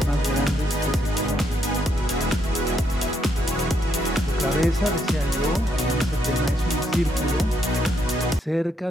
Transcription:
Already playing: analog synth pad D#3 G#3 B3 G#4 B4
0.01 detuned saw bass G#1, supersaw synth B3 D#4 G#4 B4 D#5, kick, closed hi-hat, shaker
0.13 closed hi-hat
0.24 detuned saw bass G#1, supersaw synth B3 D#4 G#4 B4 D#5, open hi-hat, shaker
0.36 closed hi-hat, shaker
0.48 kick, snare, closed hi-hat, shaker
0.59 detuned saw bass G#1, supersaw synth B3 D#4 G#4 B4 D#5, closed hi-hat, shaker
0.71 open hi-hat, shaker
0.82 closed hi-hat, shaker
0.94 detuned saw bass G#1, supersaw synth B3 D#4 G#4 B4 D#5, kick, closed hi-hat, shaker
1.05 closed hi-hat, shaker
1.17 open hi-hat, shaker
1.28 closed hi-hat, shaker
1.40 detuned saw bass G#1, supersaw synth B3 D#4 G#4 B4 F#5, kick, snare, closed hi-hat, shaker
1.51 closed hi-hat, shaker
1.63 detuned saw bass G#1, supersaw synth B3 D#4 G#4 B4 G#5, open hi-hat, shaker
1.75 closed hi-hat, shaker
1.86 detuned saw bass E1, analog synth pad E3 F#3 F#4, supersaw synth E4 F#4 G#4 B4 E5, kick, closed hi-hat, shaker
1.98 closed hi-hat
2.09 detuned saw bass E1, supersaw synth E4 F#4 G#4 B4 E5, open hi-hat, shaker
2.21 closed hi-hat, shaker
2.32 kick, snare, closed hi-hat, shaker
2.44 detuned saw bass E1, supersaw synth E4 F#4 G#4 B4 E5, closed hi-hat, shaker
2.55 open hi-hat, shaker
2.67 closed hi-hat, shaker
2.78 detuned saw bass E1, supersaw synth E4 F#4 G#4 B4 E5, kick, closed hi-hat, shaker
2.90 closed hi-hat, shaker
3.01 open hi-hat, shaker
3.13 closed hi-hat, shaker
3.25 kick, snare, closed hi-hat, shaker
3.36 detuned saw bass E1, supersaw synth E4 F#4 G#4 B4 C#5, closed hi-hat, shaker
3.48 open hi-hat, shaker
3.59 closed hi-hat, shaker
3.71 detuned saw bass E1, supersaw synth E4 F#4 G#4 B4 E5, kick, closed hi-hat, shaker
3.82 closed hi-hat
3.94 detuned saw bass E1, supersaw synth E4 F#4 G#4 B4 E5, open hi-hat, shaker
4.05 closed hi-hat, shaker
4.17 kick, snare, closed hi-hat, shaker
4.28 detuned saw bass E1, supersaw synth E4 F#4 G#4 B4 E5, closed hi-hat, shaker
4.40 open hi-hat, shaker
4.51 closed hi-hat, shaker
4.63 detuned saw bass E1, supersaw synth E4 F#4 G#4 B4 E5, kick, closed hi-hat, shaker
4.75 closed hi-hat, shaker
4.86 open hi-hat, shaker
4.98 closed hi-hat, shaker
5.09 kick, snare, closed hi-hat, shaker
5.21 detuned saw bass E1, supersaw synth E4 F#4 G#4 B4 C#5, closed hi-hat, shaker
5.32 open hi-hat, shaker
5.44 closed hi-hat, shaker
5.55 detuned saw bass B1, analog synth pad B2 D#3 D#4, supersaw synth B3 D#4 F#4 B4 D#5, kick, closed hi-hat, shaker
5.67 closed hi-hat
5.78 detuned saw bass B1, supersaw synth B3 D#4 F#4 B4 D#5, open hi-hat, shaker
5.90 closed hi-hat, shaker
6.01 kick, snare, closed hi-hat, shaker
6.13 detuned saw bass B1, supersaw synth B3 D#4 F#4 B4 D#5, closed hi-hat, shaker
6.24 open hi-hat, shaker
6.36 closed hi-hat, shaker
6.48 detuned saw bass B1, supersaw synth B3 D#4 F#4 B4 D#5, kick, closed hi-hat, shaker
6.59 closed hi-hat, shaker
6.71 open hi-hat, shaker
6.82 closed hi-hat, shaker
6.94 kick, snare, closed hi-hat, shaker
7.05 detuned saw bass B1, supersaw synth B3 D#4 F#4 B4 C#5, closed hi-hat, shaker
7.17 open hi-hat, shaker
7.28 closed hi-hat, shaker
7.40 detuned saw bass B1, supersaw synth B3 D#4 F#4 B4 D#5, analog synth pad G#4, kick, closed hi-hat, shaker
7.51 closed hi-hat, shaker
7.63 detuned saw bass B1, supersaw synth B3 D#4 F#4 B4 D#5, open hi-hat, shaker
7.75 closed hi-hat, shaker
7.86 kick, snare, closed hi-hat, shaker
7.98 detuned saw bass B1, supersaw synth B3 D#4 F#4 B4 D#5, closed hi-hat, shaker
8.09 open hi-hat, shaker
8.21 closed hi-hat, shaker
8.32 detuned saw bass B1, supersaw synth B3 D#4 F#4 B4 D#5, kick, closed hi-hat, shaker

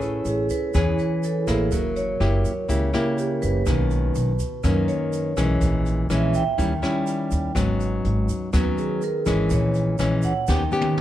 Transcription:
Already playing: upright bass A1, nylon-string guitar A3 C#4 G#4 B4, vibraphone C#5
0.01 vibraphone E4, closed hi-hat, shaker
0.25 upright bass A1, vibraphone G#4, closed hi-hat, shaker
0.50 vibraphone B4, kick, closed hi-hat, shaker
0.74 upright bass E2, nylon-string guitar E3 C#4 G#4 B4, vibraphone C#5, kick, cross-stick, closed hi-hat, shaker
0.98 vibraphone B4, closed hi-hat, shaker
1.23 vibraphone A4, closed hi-hat, shaker
1.47 upright bass A1, nylon-string guitar A#3 E4, vibraphone G#4, kick, cross-stick, closed hi-hat, shaker
1.72 upright bass F#1, nylon-string guitar F#3, vibraphone A#4, kick, closed hi-hat, shaker
1.96 vibraphone C#5, closed hi-hat, shaker
2.20 upright bass F#1, nylon-string guitar A#3 E4 G4, cross-stick, closed hi-hat
2.44 kick, closed hi-hat, shaker
2.69 upright bass C#2, nylon-string guitar C#3 A#3 E4 G4, kick, closed hi-hat, shaker
2.93 nylon-string guitar A#3 E4 G4, cross-stick, closed hi-hat, shaker
3.18 vibraphone G4, closed hi-hat, shaker
3.42 upright bass F#1, vibraphone B4, kick, closed hi-hat, shaker
3.66 upright bass B1, nylon-string guitar B2 D#3 A#3 C#4, kick, cross-stick, closed hi-hat, shaker
3.91 closed hi-hat, shaker
4.15 upright bass B1, closed hi-hat, shaker
4.39 kick, closed hi-hat, shaker
4.64 nylon-string guitar F#2 D#3 A#3 C#4, upright bass F#2, vibraphone A#4, kick, cross-stick, closed hi-hat, shaker
4.88 vibraphone C#5, closed hi-hat, shaker
5.13 closed hi-hat, shaker
5.37 upright bass B1, nylon-string guitar E3 G#3 C#4, kick, cross-stick, closed hi-hat, shaker
5.61 upright bass A#1, nylon-string guitar A#2, kick, closed hi-hat, shaker
5.86 closed hi-hat, shaker
6.10 upright bass A#1, nylon-string guitar E3 G#3 C#4, vibraphone E5, cross-stick, closed hi-hat, shaker
6.34 vibraphone G5, kick, closed hi-hat, shaker
6.58 upright bass D#2, nylon-string guitar D#3 G3 C#4 E4, kick, closed hi-hat, shaker
6.82 nylon-string guitar G3 C#4 E4, cross-stick, closed hi-hat, shaker
7.07 closed hi-hat, shaker
7.31 upright bass D#2, kick, closed hi-hat, shaker
7.55 upright bass G#1, nylon-string guitar G#2 F#3 B3 C#4, kick, cross-stick, closed hi-hat, shaker
7.80 closed hi-hat, shaker
8.04 upright bass G#1, closed hi-hat
8.29 kick, closed hi-hat, shaker
8.53 upright bass D#2, nylon-string guitar D#3 F#3 B3 C#4, vibraphone B4, kick, cross-stick, closed hi-hat, shaker
8.78 vibraphone G#4, closed hi-hat, shaker
9.02 vibraphone A#4, closed hi-hat, shaker
9.26 upright bass G#1, nylon-string guitar E3 G#3 C#4, vibraphone B4, kick, cross-stick, closed hi-hat, shaker
9.50 upright bass A#1, nylon-string guitar A#2, vibraphone C#5, kick, closed hi-hat, shaker
9.74 closed hi-hat, shaker
9.99 upright bass A#1, nylon-string guitar E3 G#3 C#4, cross-stick, closed hi-hat, shaker
10.22 vibraphone F#5, kick, closed hi-hat, shaker
10.47 upright bass D#2, nylon-string guitar D#3 B3 C#4 G4, vibraphone G5, kick, snare, shaker
10.72 nylon-string guitar B3 C#4 G4, shaker
10.81 high tom
10.97 mid tom

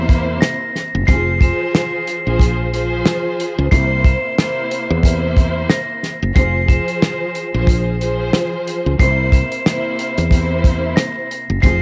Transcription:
Already playing: fretless electric bass E2, string section C3 A#3 E4 C5
0.09 kick, closed hi-hat
0.41 glockenspiel A#6, cross-stick, snare, closed hi-hat
0.76 snare, closed hi-hat
0.95 fretless electric bass F#1
1.07 fretless electric bass F1, string section F3 F4 G#4 C5, glockenspiel C7, kick, closed hi-hat
1.39 string section F3 F4 G#4 C5, glockenspiel E7, kick, closed hi-hat
1.75 cross-stick, snare, closed hi-hat
2.07 closed hi-hat
2.25 fretless electric bass A#1, string section F3 F4 G#4 C5
2.39 kick, closed hi-hat
2.73 string section F3 F4 G#4 C5, closed hi-hat
3.06 cross-stick, snare, closed hi-hat
3.40 closed hi-hat
3.58 fretless electric bass C#2
3.71 fretless electric bass C2, string section C3 A#3 E4 C5, glockenspiel C7, kick, closed hi-hat
4.04 glockenspiel E7, kick, closed hi-hat
4.38 string section C3 A#3 E4 C5, cross-stick, snare, closed hi-hat
4.71 closed hi-hat
4.90 fretless electric bass E2
5.03 string section C3 A#3 E4 C5, kick, closed hi-hat
5.37 kick, closed hi-hat
5.70 glockenspiel A#6, cross-stick, snare, closed hi-hat
6.03 snare, closed hi-hat
6.22 fretless electric bass F#1
6.35 fretless electric bass F1, string section F3 F4 G#4 C5, glockenspiel C7, kick, closed hi-hat
6.67 string section F3 F4 G#4 C5, glockenspiel E7, kick, closed hi-hat
6.88 closed hi-hat
7.02 cross-stick, snare, closed hi-hat
7.35 closed hi-hat
7.53 fretless electric bass A#1, string section F3 F4 G#4 C5
7.67 kick, closed hi-hat
8.00 string section F3 F4 G#4 C5, closed hi-hat
8.33 cross-stick, snare, closed hi-hat
8.67 closed hi-hat
8.86 fretless electric bass C#2
8.99 fretless electric bass C2, string section C3 A#3 E4 C5, glockenspiel C7, kick, closed hi-hat
9.32 glockenspiel E7, kick, closed hi-hat
9.52 closed hi-hat
9.66 string section C3 A#3 E4 C5, cross-stick, snare, closed hi-hat
9.99 closed hi-hat
10.18 fretless electric bass E2, closed hi-hat
10.31 string section C3 A#3 E4 C5, kick, closed hi-hat
10.64 kick, closed hi-hat
10.96 glockenspiel A#6, cross-stick, snare, closed hi-hat
11.31 closed hi-hat
11.50 fretless electric bass F#1
11.62 fretless electric bass F1, string section F3 F4 G#4 C5, glockenspiel C7, kick, closed hi-hat

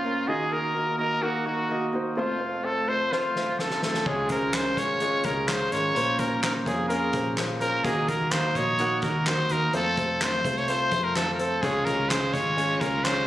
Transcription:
Already playing: grand piano A#1 A#2 A#3 C#4 F4 A#4 C5 C#5, trumpet F4
0.04 grand piano A#3 C#4 F4 A#4
0.27 grand piano D#2 D#3 A#3 D#4 F#4 D#5, trumpet G#4
0.51 grand piano A#3 D#4 F#4 D#5, trumpet A#4
0.75 grand piano A#3 D#4 F#4 D#5
0.98 grand piano A#3 D#4 F#4 D#5, trumpet A#4
1.21 grand piano A#3 D#4 F#4 A#4, trumpet F#4
1.46 grand piano A#3 D#4 F#4 A#4, trumpet F#4
1.69 grand piano A#3 D#4 F#4 D#5
1.93 grand piano A#3 D#4 F#4 C5
2.17 grand piano F1 F2 A3 C4 F4 C5, trumpet F4
2.40 grand piano A3 C4 C5
2.64 grand piano A3 C4 F4 C5, trumpet A4
2.88 grand piano A3 C4 F4 C5, trumpet C5
3.12 grand piano A3 C4 F4 C5, trumpet F4, snare
3.36 grand piano A3 C4 F4 C5, snare
3.59 grand piano A3 C4 F4 C5, trumpet A4, snare
3.70 snare
3.82 grand piano A3 C4 F4 C5, trumpet A4, snare
3.94 snare
4.05 fingered electric bass C#2, grand piano C#3 G#3 C#4 F4 C#5, trumpet G#4, kick, crash
4.29 grand piano G#3 C#4 F4 C5, trumpet A#4, kick, closed hi-hat
4.43 fingered electric bass C#2
4.53 grand piano G#3 C#4 F4 A#4, trumpet C5, snare, clap, closed hi-hat
4.76 fingered electric bass G#1, grand piano G#3 C#4 F4 C#5, trumpet C#5, kick, closed hi-hat
5.00 grand piano G#3 C#4 F4 C#5, closed hi-hat
5.23 fingered electric bass C#2, grand piano G#3 C#4 F4 G#4, trumpet A#4, kick, closed hi-hat
5.47 grand piano G#3 C#4 F4 C#5, trumpet C5, snare, clap, closed hi-hat
5.72 fingered electric bass G#1, grand piano G#3 C#4 F4 A#4, trumpet C#5, closed hi-hat
5.95 fingered electric bass A#1, grand piano A#2 A#3 C#4 F4 C5, closed hi-hat
6.19 grand piano A#3 C#4 F4 C5, trumpet A#4, kick, closed hi-hat
6.42 grand piano A#3 C#4 F4 C5, trumpet A#4, snare, clap, closed hi-hat
6.65 fingered electric bass F2, grand piano A#3 C#4 F4 C#5, trumpet G#4, kick, closed hi-hat
6.88 grand piano A#3 C#4 F4 G#4, trumpet A#4, closed hi-hat
7.13 fingered electric bass A#1, grand piano A#3 C#4 F4 C5, kick, closed hi-hat
7.37 grand piano A#3 C#4 F4 C5, snare, clap, closed hi-hat
7.61 grand piano A#3 C#4 F4 C5, trumpet A#4, closed hi-hat
7.84 fingered electric bass D#2, grand piano D#3 A#3 D#4 F#4 D#5, trumpet G#4, kick, closed hi-hat
8.07 grand piano A#3 D#4 F#4 D#5, trumpet A#4, kick, closed hi-hat
8.20 fingered electric bass D#2
8.31 grand piano A#3 D#4 F#4 F5, trumpet C5, snare, clap, closed hi-hat
8.55 fingered electric bass A#1, grand piano A#3 D#4 F#4 D#5, trumpet C#5, kick, closed hi-hat
8.78 grand piano A#3 D#4 F#4 F#5, closed hi-hat
9.02 fingered electric bass D#2, grand piano A#3 D#4 F#4 D#5, trumpet A#4, kick, closed hi-hat
9.26 grand piano A#3 D#4 F#4 A#4, trumpet C5, snare, clap, closed hi-hat
9.49 fingered electric bass D#2, grand piano A#3 D#4 F#4 D#5, trumpet A#4, closed hi-hat
9.73 fingered electric bass F2, grand piano A3 C4 F4 C5, trumpet A4, closed hi-hat
9.97 grand piano A3 C4 F4 C5, kick, closed hi-hat
10.21 grand piano A3 C4 F4 C5, trumpet C5, snare, clap, closed hi-hat
10.44 fingered electric bass C2, grand piano A3 C4 F4 C5, kick, closed hi-hat
10.57 trumpet C#5, snare
10.68 grand piano A3 C4 F4 C5, trumpet C5, closed hi-hat
10.91 fingered electric bass F2, grand piano A3 C4 F4 C5, kick, closed hi-hat
11.04 trumpet A#4
11.15 grand piano A3 C4 F4 C5, trumpet A4, snare, clap, closed hi-hat
11.34 trumpet A#4
11.39 grand piano A3 C4 F4 C5, trumpet A4, closed hi-hat
11.62 fingered electric bass C#2, grand piano C#3 G#3 C#4 F4 C#5, overdriven electric guitar F3 G#3 C#4 F4, trumpet G#4, kick, closed hi-hat
11.85 grand piano G#3 C#4 F4 C#5, trumpet A#4, kick, closed hi-hat
11.97 fingered electric bass C#2, overdriven electric guitar G#3 C#4 F4
12.09 grand piano G#3 C#4 F4 G#4, trumpet C5, snare, clap, closed hi-hat
12.32 fingered electric bass G#1, overdriven electric guitar F3 G#3 C#4 F4, grand piano G#3 C#4 F4 C#5, trumpet C#5, kick, closed hi-hat
12.56 grand piano G#3 C#4 F4 C#5, closed hi-hat
12.68 overdriven electric guitar G#3 C#4 F4
12.80 fingered electric bass C#2, grand piano G#3 C#4 F4 C#5, trumpet A#4, kick, closed hi-hat
13.04 grand piano G#3 C#4 F4 C#5, trumpet C5, snare, clap, closed hi-hat
13.15 overdriven electric guitar G#3 C#4 F4

